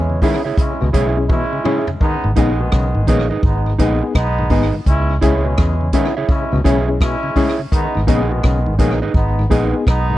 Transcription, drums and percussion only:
0.22 kick medium
0.22 open hi-hat medium
0.58 kick loud
0.58 hi-hat pedal medium
0.94 kick loud
0.94 closed hi-hat medium
1.29 kick loud
1.29 high tom medium
1.65 mid tom medium
1.87 floor tom medium
2.01 kick loud
2.36 kick medium
2.36 closed hi-hat medium
2.72 kick loud
2.72 cross-stick loud
3.07 kick medium
3.07 closed hi-hat medium
3.43 kick loud
3.79 kick medium
3.79 closed hi-hat medium
4.15 kick loud
4.15 cross-stick loud
4.50 kick medium
4.50 open hi-hat medium
4.86 kick loud
4.86 hi-hat pedal medium
5.22 kick medium
5.22 closed hi-hat medium
5.58 kick loud
5.58 cross-stick medium
5.93 kick medium
5.93 closed hi-hat medium
6.29 kick loud
6.65 kick medium
6.65 closed hi-hat medium
7.01 kick loud
7.01 cross-stick loud
7.36 kick medium
7.36 open hi-hat medium
7.72 kick loud
7.72 hi-hat pedal medium
8.08 kick medium
8.08 closed hi-hat medium
8.43 kick medium
8.43 cross-stick loud
8.79 kick medium
8.79 closed hi-hat medium
9.14 kick loud
9.51 kick medium
9.51 closed hi-hat medium
9.87 kick loud
9.87 cross-stick loud

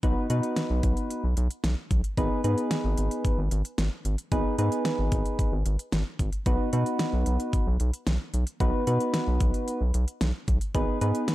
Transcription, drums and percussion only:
0.03 kick loud
0.03 closed hi-hat medium
0.30 closed hi-hat medium
0.43 closed hi-hat medium
0.56 snare loud
0.56 closed hi-hat medium
0.83 kick medium
0.83 closed hi-hat medium
0.97 closed hi-hat soft
1.10 closed hi-hat medium
1.37 closed hi-hat medium
1.50 closed hi-hat medium
1.64 snare loud
1.64 closed hi-hat medium
1.91 kick medium
1.91 closed hi-hat medium
2.04 closed hi-hat medium
2.17 kick loud
2.17 closed hi-hat medium
2.44 closed hi-hat medium
2.58 closed hi-hat medium
2.71 snare loud
2.71 closed hi-hat medium
2.97 closed hi-hat medium
3.11 closed hi-hat medium
3.25 kick medium
3.25 closed hi-hat medium
3.51 closed hi-hat medium
3.65 closed hi-hat medium
3.78 snare loud
3.78 closed hi-hat medium
4.05 closed hi-hat medium
4.18 closed hi-hat medium
4.32 kick loud
4.32 closed hi-hat medium
4.58 closed hi-hat medium
4.72 closed hi-hat medium
4.85 snare loud
4.85 closed hi-hat medium
5.12 kick medium
5.12 closed hi-hat medium
5.26 closed hi-hat soft
5.39 kick medium
5.39 closed hi-hat medium
5.66 closed hi-hat medium
5.79 closed hi-hat medium
5.92 snare loud
5.92 closed hi-hat medium
6.19 kick medium
6.19 closed hi-hat medium
6.33 closed hi-hat medium
6.46 kick loud
6.46 closed hi-hat medium
6.73 closed hi-hat medium
6.86 closed hi-hat medium
6.99 snare loud
6.99 closed hi-hat medium
7.26 closed hi-hat medium
7.40 closed hi-hat soft
7.53 kick medium
7.53 closed hi-hat medium
7.80 closed hi-hat medium
7.93 closed hi-hat medium
8.07 snare loud
8.07 closed hi-hat medium
8.34 closed hi-hat medium
8.47 closed hi-hat medium
8.60 kick loud
8.60 closed hi-hat medium
8.87 closed hi-hat medium
9.00 closed hi-hat medium
9.14 snare loud
9.14 closed hi-hat medium
9.40 kick medium
9.40 closed hi-hat medium
9.54 closed hi-hat medium
9.68 closed hi-hat medium
9.94 closed hi-hat medium
10.08 closed hi-hat medium
10.21 snare loud
10.21 closed hi-hat medium
10.48 kick medium
10.48 closed hi-hat medium
10.61 closed hi-hat medium
10.75 kick loud
10.75 closed hi-hat medium
11.01 closed hi-hat medium
11.15 closed hi-hat medium
11.28 snare loud
11.28 closed hi-hat medium

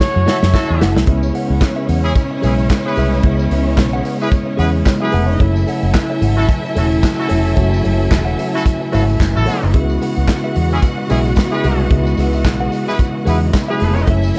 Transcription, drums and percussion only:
0.00 snare medium
0.00 tambourine medium
0.28 snare loud
0.28 tambourine medium
0.43 snare medium
0.54 kick loud
0.54 snare loud
0.54 tambourine loud
0.81 snare loud
0.81 tambourine soft
0.97 snare loud
1.07 kick loud
1.07 closed hi-hat medium
1.23 tambourine medium
1.35 open hi-hat medium
1.35 tambourine soft
1.61 kick loud
1.61 snare loud
1.61 clap medium
1.61 closed hi-hat medium
1.61 tambourine medium
1.89 open hi-hat medium
1.89 tambourine soft
2.04 tambourine soft
2.15 kick loud
2.15 closed hi-hat medium
2.15 tambourine medium
2.43 open hi-hat medium
2.43 tambourine medium
2.58 tambourine soft
2.69 kick loud
2.69 snare medium
2.69 clap medium
2.69 closed hi-hat medium
2.69 tambourine loud
2.95 open hi-hat medium
2.95 tambourine medium
3.12 tambourine soft
3.23 kick loud
3.23 closed hi-hat medium
3.39 tambourine medium
3.51 open hi-hat medium
3.51 tambourine soft
3.77 kick loud
3.77 snare loud
3.77 clap medium
3.77 closed hi-hat medium
3.77 tambourine medium
4.05 open hi-hat medium
4.05 tambourine soft
4.20 tambourine soft
4.32 kick loud
4.32 closed hi-hat medium
4.32 tambourine medium
4.59 open hi-hat medium
4.59 tambourine medium
4.85 kick loud
4.85 snare loud
4.85 clap medium
4.85 closed hi-hat medium
4.85 tambourine loud
5.12 open hi-hat medium
5.12 tambourine medium
5.40 kick loud
5.40 closed hi-hat medium
5.56 tambourine medium
5.68 open hi-hat medium
5.68 tambourine soft
5.83 tambourine soft
5.94 kick loud
5.94 snare loud
5.94 clap loud
5.94 closed hi-hat medium
5.94 tambourine loud
6.22 open hi-hat medium
6.22 tambourine soft
6.49 kick loud
6.49 closed hi-hat medium
6.49 tambourine medium
6.76 open hi-hat medium
6.76 tambourine medium
7.03 kick loud
7.03 snare loud
7.03 clap medium
7.03 closed hi-hat medium
7.03 tambourine loud
7.29 open hi-hat medium
7.29 tambourine medium
7.47 tambourine soft
7.57 kick loud
7.57 closed hi-hat medium
7.74 tambourine medium
7.85 open hi-hat medium
7.85 tambourine soft
8.11 kick loud
8.11 snare loud
8.11 clap loud
8.11 closed hi-hat medium
8.11 tambourine loud
8.39 open hi-hat medium
8.39 tambourine soft
8.55 snare soft
8.55 tambourine soft
8.66 kick loud
8.66 closed hi-hat medium
8.66 tambourine medium
8.93 open hi-hat medium
8.93 tambourine medium
9.10 tambourine soft
9.20 kick loud
9.20 snare loud
9.20 clap medium
9.20 closed hi-hat medium
9.20 tambourine loud
9.46 open hi-hat medium
9.46 tambourine soft
9.63 tambourine soft
9.74 kick loud
9.74 closed hi-hat medium
9.90 tambourine medium
10.02 open hi-hat medium
10.02 tambourine soft
10.17 tambourine soft
10.28 kick loud
10.28 snare loud
10.28 clap loud
10.28 closed hi-hat medium
10.28 tambourine medium
10.56 open hi-hat medium
10.56 tambourine soft
10.71 tambourine soft
10.82 kick loud
10.82 closed hi-hat medium
10.82 tambourine medium
11.10 open hi-hat medium
11.10 tambourine medium
11.25 tambourine soft
11.36 kick loud
11.36 snare loud
11.36 clap medium
11.36 closed hi-hat medium
11.36 tambourine loud
11.63 open hi-hat medium
11.63 tambourine medium
11.91 kick loud
11.91 closed hi-hat medium
12.07 tambourine medium
12.17 open hi-hat medium
12.17 tambourine medium
12.33 tambourine soft
12.44 kick loud
12.44 snare loud
12.44 clap medium
12.44 closed hi-hat medium
12.44 tambourine loud
12.72 open hi-hat medium
12.72 tambourine soft
12.87 snare soft
12.87 tambourine soft
12.99 kick loud
12.99 closed hi-hat medium
12.99 tambourine soft
13.27 open hi-hat medium
13.27 tambourine medium
13.53 kick loud
13.53 snare loud
13.53 clap medium
13.53 closed hi-hat medium
13.53 tambourine loud
13.80 open hi-hat medium
13.80 tambourine medium
13.97 tambourine soft
14.07 kick loud
14.07 closed hi-hat medium
14.23 tambourine medium
14.35 open hi-hat medium
14.35 tambourine medium

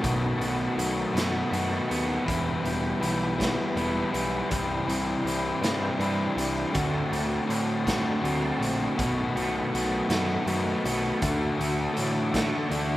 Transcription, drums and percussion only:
0.04 kick loud
0.04 closed hi-hat medium
0.41 closed hi-hat medium
0.79 closed hi-hat medium
1.17 snare loud
1.17 closed hi-hat medium
1.53 closed hi-hat medium
1.91 closed hi-hat medium
2.28 kick loud
2.28 closed hi-hat medium
2.65 closed hi-hat medium
3.03 closed hi-hat medium
3.40 kick medium
3.40 snare loud
3.40 closed hi-hat medium
3.77 closed hi-hat medium
4.14 closed hi-hat medium
4.51 kick loud
4.51 closed hi-hat medium
4.89 closed hi-hat medium
5.27 closed hi-hat medium
5.63 snare loud
5.63 closed hi-hat medium
6.00 closed hi-hat medium
6.38 closed hi-hat medium
6.74 kick loud
6.74 closed hi-hat medium
7.13 closed hi-hat medium
7.50 closed hi-hat medium
7.87 kick medium
7.87 snare loud
7.87 closed hi-hat medium
8.25 closed hi-hat medium
8.62 closed hi-hat medium
8.99 kick loud
8.99 closed hi-hat medium
9.37 closed hi-hat medium
9.75 closed hi-hat medium
10.10 snare loud
10.10 closed hi-hat medium
10.47 closed hi-hat medium
10.85 closed hi-hat medium
11.22 kick loud
11.22 closed hi-hat medium
11.61 closed hi-hat medium
11.97 closed hi-hat medium
12.34 kick medium
12.34 snare loud
12.34 closed hi-hat medium
12.71 closed hi-hat medium

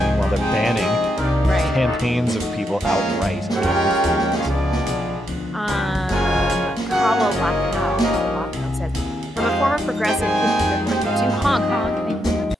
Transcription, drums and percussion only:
0.22 ride medium
0.36 ride medium
0.50 snare soft
0.64 snare medium
0.77 hi-hat pedal medium
0.77 ride medium
1.04 ride soft
1.17 ride medium
1.45 kick loud
1.45 crash medium
1.58 hi-hat pedal medium
1.99 ride medium
2.27 snare medium
2.27 ride soft
2.40 hi-hat pedal medium
2.40 ride medium
2.67 ride medium
2.80 ride medium
3.08 snare soft
3.21 hi-hat pedal medium
3.21 ride medium
3.49 snare medium
3.63 ride medium
3.90 ride medium
4.04 hi-hat pedal medium
4.04 ride medium
4.19 snare soft
4.32 snare medium
4.32 ride medium
4.45 ride medium
4.72 snare soft
4.86 hi-hat pedal medium
4.86 ride medium
5.27 ride medium
5.68 hi-hat pedal medium
5.68 ride medium
5.95 kick medium
5.95 ride medium
6.09 snare soft
6.09 ride medium
6.36 kick medium
6.50 hi-hat pedal medium
6.50 ride medium
6.76 snare medium
6.76 ride medium
6.91 ride medium
7.18 snare medium
7.31 hi-hat pedal medium
7.31 ride medium
7.72 ride medium
7.98 snare loud
7.98 ride medium
8.13 hi-hat pedal medium
8.53 ride medium
8.95 hi-hat pedal medium
8.95 ride medium
9.22 ride medium
9.36 ride medium
9.78 hi-hat pedal medium
9.78 ride medium
10.04 ride medium
10.46 snare medium
10.59 hi-hat pedal medium
10.59 ride medium
10.87 snare medium
10.87 ride medium
11.01 ride medium
11.28 snare soft
11.42 hi-hat pedal medium
11.42 ride medium
11.96 high tom medium
12.10 high tom medium
12.24 snare medium
12.24 hi-hat pedal medium
12.51 kick medium
12.51 crash medium

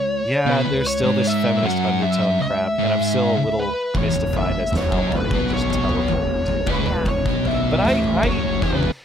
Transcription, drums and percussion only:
3.95 kick loud
3.95 floor tom medium
4.33 floor tom medium
4.73 snare medium
4.73 mid tom medium
4.92 kick loud
5.12 floor tom medium
5.12 mid tom medium
5.31 kick loud
5.50 floor tom medium
5.70 floor tom medium
5.89 mid tom medium
6.08 floor tom medium
6.48 floor tom medium
6.67 kick loud
6.67 floor tom medium
6.86 mid tom medium
7.05 kick loud
7.05 floor tom medium
7.26 kick loud
7.45 floor tom medium
7.85 snare medium
7.85 mid tom medium
8.04 floor tom medium
8.23 kick loud
8.23 floor tom medium
8.23 mid tom medium
8.62 kick medium
8.62 floor tom medium
8.83 floor tom medium

